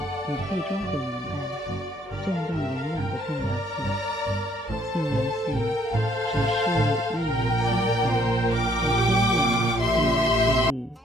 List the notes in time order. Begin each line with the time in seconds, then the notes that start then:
Already playing: A4 D5 F#5
0.39 F#1 F#2 G4 E5
0.82 F#1 F#2 F#4 D5
1.27 F#1 F#2
1.70 F#1 F#2
2.11 G1 G2 G4 A#4 D5
2.34 A4 F5
2.54 G1 G2 G4 E5
2.76 A4 F5
2.97 G1 G2 A#4 G5
3.18 C5 A5
3.39 G1 G2 D5 A#5
3.83 G1 G2
4.26 G1 G2
4.68 A1 A2 A4 C5 A5
5.11 A1 A2
5.52 A1 A2 A#4 G5
5.93 A1 A2 A4 C5 F5
6.35 A1 A2
6.76 A1 A2
7.18 A#1 A#2 A#4 G5
7.62 D5
8.08 C5
8.53 A#4 G5 D6
8.97 G4
9.38 F4
9.80 G4 E5 C6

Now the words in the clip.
你最终会明白振动营养的重要性。性联系只是寓以相同或兼容电压速率